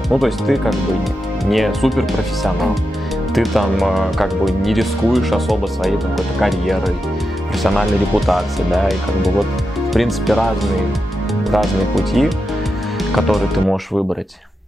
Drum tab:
CC |----------------|----------------|----------------|x---------------|
HH |xxxxxxxxxxxxxxxx|xxxxxxxxxxxxxxxx|xxxxxxxxxxxxxxxx|xxxxxxxxxxxxxxox|
SD |----o-------o---|----o-------o---|----o-------o---|----o-------o---|
BD |o-----o-o-o-----|o-------o-o-----|o-----o-o-o-----|o-----o-o-o-----|

CC |----------------|
HH |xxxxxxxxxxxxxxox|
SD |----o----o--o---|
BD |o-------o-o-----|